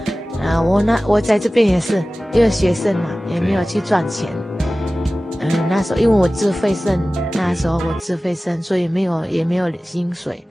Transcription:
Already playing: tine electric piano C4 D#4 G4 G#4
0.06 clean electric guitar G#3 D#4 G4, finger snap, muted fingered electric bass stroke, snare, closed hi-hat, maracas
0.09 finger snap
0.30 tine electric piano C4 D#4, closed hi-hat, maracas
0.34 fingered electric bass F1, tine electric piano G4 G#4
0.51 fingered electric bass G#1, tine electric piano B3 D#4 F#4 A#4, kick, closed hi-hat
0.76 closed hi-hat, maracas
0.97 closed hi-hat, maracas
1.23 closed hi-hat, maracas
1.41 closed hi-hat, maracas
1.68 muted fingered electric bass stroke, kick, closed hi-hat, maracas
1.86 clean electric guitar B3 F#4 A#4, finger snap, snare, closed hi-hat, maracas
1.90 finger snap
2.14 closed hi-hat, maracas
2.33 fingered electric bass G#1, tine electric piano B3 D#4 F#4 C#5, closed hi-hat, maracas
2.60 fingered electric bass G#2, kick, closed hi-hat, maracas
2.78 tine electric piano A2 C#4 E4 G4 A#4
2.88 tine electric piano B4
3.52 clean electric guitar E4 G4 C#5
3.97 tine electric piano A2 C#4 E4 G4 B4
4.59 fingered electric bass D2, woodwind section D3 F3 C4, tine electric piano C4 E4 F4, kick, crash, maracas
4.63 tine electric piano G#4
4.70 tine electric piano A4
4.87 closed hi-hat, maracas
5.05 kick, closed hi-hat, maracas
5.32 muted fingered electric bass stroke, closed hi-hat, maracas
5.50 tine electric piano C4 E4 F4, clean electric guitar F4 C5 E5, finger snap, snare, closed hi-hat, maracas
5.54 tine electric piano A4, finger snap
5.78 muted fingered electric bass stroke, closed hi-hat, maracas
5.96 fingered electric bass C2, kick, closed hi-hat
6.23 snare, closed hi-hat, maracas
6.41 closed hi-hat, maracas
6.68 muted fingered electric bass stroke, closed hi-hat, maracas
6.86 fingered electric bass D2, closed hi-hat, maracas
7.14 clean electric guitar F4 C5 E5, closed hi-hat, maracas
7.33 finger snap, muted clean electric guitar stroke, snare, closed hi-hat, maracas
7.36 finger snap
7.57 fingered electric bass C2, kick, closed hi-hat, maracas
7.79 fingered electric bass D2, clean electric guitar F4 C5 E5, closed hi-hat, maracas

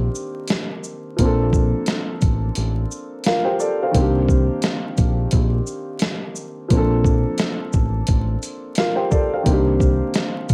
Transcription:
Already playing: grand piano D#3 A#3 C4 D4 G4
0.15 shaker
0.48 snare, closed hi-hat
0.84 shaker
1.16 fingered electric bass A#1, grand piano F3 A#3, kick, closed hi-hat
1.21 grand piano C4 D4
1.25 grand piano A4
1.53 kick, shaker
1.86 snare, closed hi-hat
2.22 fingered electric bass A1, kick, closed hi-hat, shaker
2.55 fingered electric bass A1, closed hi-hat
2.91 shaker
3.24 grand piano F4 A#4 F5, snare, closed hi-hat
3.45 grand piano G4 C5 G5
3.60 grand piano A4 D5, shaker
3.83 grand piano C5 F5
3.91 fingered electric bass C2, grand piano D#3 A#3, kick, closed hi-hat
3.96 grand piano C4 D4
4.00 grand piano G4
4.29 kick, shaker
4.62 snare, closed hi-hat
4.98 fingered electric bass A#1, kick, closed hi-hat, shaker
5.31 fingered electric bass A#1, kick, closed hi-hat
5.67 shaker
5.99 snare, closed hi-hat
6.36 shaker
6.68 fingered electric bass A#1, grand piano F3 A#3, kick, closed hi-hat
6.73 grand piano C4 D4
6.77 grand piano A4
7.04 kick, shaker
7.38 snare, closed hi-hat
7.73 fingered electric bass A1, kick, shaker
8.07 fingered electric bass A1, kick, closed hi-hat
8.43 closed hi-hat, shaker
8.75 grand piano F4 A#4 F5, snare, closed hi-hat
8.96 grand piano G4 C5 G5
9.11 grand piano A4 D5, kick, shaker
9.34 grand piano C5 F5
9.43 fingered electric bass C2, grand piano D#3 A#3, kick, closed hi-hat
9.47 grand piano C4 D4
9.52 grand piano G4
9.80 kick, shaker
10.14 snare, closed hi-hat
10.49 fingered electric bass A#1, kick, closed hi-hat, shaker

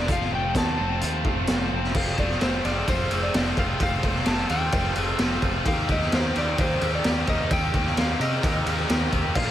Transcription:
Already playing: overdriven electric guitar F4, distorted electric guitar F4, electric slide guitar D5
0.07 picked electric bass F1, overdriven electric guitar F2 C3 F3 A3 C4 F4, tonewheel organ C4 F4 A4 C5, kick, closed hi-hat
0.12 electric slide guitar F5
0.21 snare
0.32 picked electric bass F1, distorted electric guitar A3, electric slide guitar G5
0.55 picked electric bass D#2, distorted electric guitar A3, electric slide guitar A5, kick, snare, closed hi-hat
0.77 picked electric bass F1, overdriven electric guitar F2 C3 F3 A3 C4 F4
1.01 picked electric bass D#2, distorted electric guitar F4, closed hi-hat
1.25 picked electric bass F1, distorted electric guitar A3, kick
1.47 picked electric bass F1, distorted electric guitar F4, snare, closed hi-hat
1.72 picked electric bass F1, distorted electric guitar C4
1.84 snare
1.94 picked electric bass F1, overdriven electric guitar F2 C3 F3 A3 C4 F4, tonewheel organ C4 F4 G4 A4, electric slide guitar F5, kick, crash
2.17 picked electric bass F1, overdriven electric guitar F2 C3 F3 A3 C4 F4, electric slide guitar D5, kick, ride
2.30 snare
2.40 picked electric bass F1, overdriven electric guitar F2 C3 F3 A3 C4 F4, electric slide guitar C5, snare, ride
2.63 picked electric bass F1, overdriven electric guitar F2 C3 F3 A3 C4 F4, electric slide guitar D5, snare, ride
2.86 picked electric bass F1, overdriven electric guitar F2 C3 F3 A3 C4 F4, electric slide guitar C5, kick, ride
3.10 picked electric bass F1, overdriven electric guitar F2 C3 F3 A3 C4 F4, ride
3.23 electric slide guitar D5
3.33 picked electric bass F1, overdriven electric guitar F2 C3 F3 A3 C4 F4, snare, ride
3.57 picked electric bass F1, overdriven electric guitar F2 C3 F3 A3 C4 F4, electric slide guitar F5, kick, ride
3.80 picked electric bass F1, overdriven electric guitar F2 C3 F3 A3 C4 F4, electric slide guitar F5, kick, ride
4.03 picked electric bass F1, overdriven electric guitar F2 C3 F3 A3 C4 F4, kick, ride
4.15 snare
4.26 picked electric bass F1, overdriven electric guitar F2 C3 F3 A3 C4 F4, electric slide guitar A5, snare, ride
4.49 picked electric bass D#2, overdriven electric guitar F2 C3 F3 A3 C4 F4, electric slide guitar G5, ride
4.72 picked electric bass F1, overdriven electric guitar F2 C3 F3 A3 C4 F4, kick, ride
4.96 picked electric bass F1, overdriven electric guitar F2 C3 F3 A3 C4 F4, ride
5.19 picked electric bass F1, overdriven electric guitar F2 C3 F3 A3 C4 F4, snare, ride
5.42 picked electric bass F1, overdriven electric guitar F2 C3 F3 A3 C4 F4, kick, ride
5.66 picked electric bass D#2, overdriven electric guitar D#3 A#3 D#4 G4, tonewheel organ C4 D#4 G4 A#4, electric slide guitar F5, kick, ride
5.89 picked electric bass D#2, overdriven electric guitar D#3 A#3 D#4 G4, electric slide guitar D#5, kick, ride
6.01 snare
6.12 picked electric bass D#2, overdriven electric guitar D#3 A#3 D#4 G4, electric slide guitar C5, snare, ride
6.36 picked electric bass D#2, overdriven electric guitar D#3 A#3 D#4 G4, electric slide guitar D5, snare, ride
6.58 picked electric bass D#2, overdriven electric guitar D#3 A#3 D#4 G4, electric slide guitar C5, kick, ride
6.81 picked electric bass D#2, overdriven electric guitar D#3 A#3 D#4 G4, ride
6.95 electric slide guitar D5
7.04 picked electric bass D#2, overdriven electric guitar D#3 A#3 D#4 G4, snare, ride
7.27 picked electric bass D#2, overdriven electric guitar D#3 A#3 D#4 G4, electric slide guitar D#5, kick, ride
7.51 picked electric bass D#2, overdriven electric guitar D#3 A#3 D#4 G4, electric slide guitar G5, kick, ride
7.74 picked electric bass D#2, overdriven electric guitar D#3 A#3 D#4 G4, kick, ride
7.86 snare
7.97 picked electric bass D#2, overdriven electric guitar D#3 A#3 D#4 G4, electric slide guitar F5, snare, ride
8.19 picked electric bass C3, overdriven electric guitar D#3 A#3 D#4 G4, electric slide guitar D#5, ride
8.42 picked electric bass D#2, overdriven electric guitar D#3 A#3 D#4 G4, kick, ride
8.66 picked electric bass D#2, overdriven electric guitar D#3 A#3 D#4 G4, ride
8.89 picked electric bass D#2, overdriven electric guitar D#3 A#3 D#4 G4, snare, ride
9.11 picked electric bass D#2, overdriven electric guitar D#3 A#3 D#4 G4, kick, ride
9.35 picked electric bass A#1, overdriven electric guitar A#2 F3 A#3 D4 F4, distorted electric guitar D3, tonewheel organ A#3 D4 F4 A#4, electric slide guitar F5, kick, crash

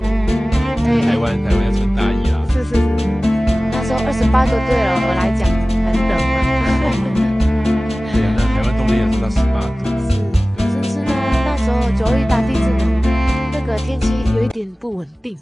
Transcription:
Already playing: upright bass G1, nylon-string guitar G3 F4 A4, cello A3
0.03 snare
0.27 upright bass D2, nylon-string guitar A#3 F4 A4, kick, snare
0.52 upright bass D2, nylon-string guitar D3, cello C4, kick, cross-stick, snare
0.77 upright bass D2, cello A#3, snare
1.01 nylon-string guitar A#3 F4 A4, snare
1.26 cello G3, kick, snare
1.50 upright bass G1, nylon-string guitar G3 A#3 F4 A4, kick, cross-stick, snare
1.75 snare
1.99 nylon-string guitar A#3 F4 A4, snare
2.24 upright bass D2, kick, cross-stick, snare
2.49 upright bass D2, nylon-string guitar D3, kick, snare
2.73 upright bass D2, nylon-string guitar A#3 F4 A4, snare
2.98 cello G3, cross-stick, snare
3.22 nylon-string guitar A3 C4 E4, cello A3, kick, snare
3.47 upright bass F1, nylon-string guitar F3, kick, cross-stick, snare
3.72 nylon-string guitar A3 C4 E4, snare
3.97 snare
4.21 upright bass C2, nylon-string guitar A3 C4 E4, kick, snare
4.45 upright bass C2, nylon-string guitar C3, cello C4, kick, cross-stick, snare
4.70 upright bass C2, snare
4.95 nylon-string guitar A3 C4 E4, snare
5.19 cello A3, kick, snare
5.44 upright bass F1, nylon-string guitar F3 A3 C4 E4, kick, cross-stick, snare
5.69 cello A3, snare
5.93 nylon-string guitar A3 C4 E4, cello C4, snare
6.17 upright bass C2, kick, cross-stick, snare
6.42 upright bass C2, nylon-string guitar C3, kick, snare
6.66 upright bass C2, nylon-string guitar A3 C4 E4, snare
6.91 cello G3, cross-stick, snare
7.15 nylon-string guitar A3 C4 F4, cello A3, kick, snare
7.40 upright bass D2, nylon-string guitar D3, kick, cross-stick, snare
7.64 nylon-string guitar A3 C4 F4, snare
7.89 snare
8.13 upright bass A1, nylon-string guitar A3 C4 F4, kick, snare
8.38 upright bass A1, nylon-string guitar A2, cello C4, kick, cross-stick, snare
8.63 upright bass A1, cello A3, snare
8.87 nylon-string guitar A3 C4 F4, snare
9.11 cello G3, kick, snare
9.36 upright bass C2, nylon-string guitar C3 G3 A#3 E4, kick, cross-stick, snare
9.61 snare
9.84 nylon-string guitar G3 A#3 E4, snare
10.09 upright bass G2, kick, cross-stick, snare
10.34 nylon-string guitar G2, upright bass G2, kick, snare
10.58 upright bass G2, nylon-string guitar G3 A#3 E4, snare
10.83 cross-stick, snare
11.02 cello D4
11.06 nylon-string guitar F3 A3 E4, kick, snare
11.11 cello C4
11.32 upright bass C2, nylon-string guitar C3, kick, cross-stick, snare
11.57 cello A3, snare
11.81 cello G3, snare
12.05 upright bass C2, nylon-string guitar F3 A3 E4, cello A3, kick, snare
12.29 upright bass C2, nylon-string guitar C3, cello A3, kick, cross-stick, snare
12.54 upright bass C2, nylon-string guitar F3 A3 E4, cello G3, snare
12.78 cello A3, snare
13.03 nylon-string guitar A3 C4 F4, cello C4, kick, snare
13.27 upright bass D2, nylon-string guitar D3, kick, cross-stick, snare
13.52 snare
13.77 snare
14.01 upright bass A1, nylon-string guitar A3 C4 F4, kick, cross-stick, snare
14.26 upright bass A1, nylon-string guitar A2, kick, snare

